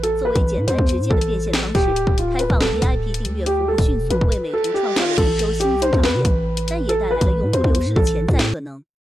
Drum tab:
CC |----------------|----------------|----------------|x---------------|
HH |x--x--x-x--x--x-|x-x-x-x---x--xx-|x--x--x-x--x--x-|x-x-x-x---x--xx-|
SD |--------------o-|--------o-------|--------------o-|--------o-------|
BD |---o---o--o-----|o--o---o--o-----|---o---o--------|o------o--o-----|

CC |----------------|
HH |x--x--x-x--x--x-|
SD |--------------o-|
BD |---o---o--o--o--|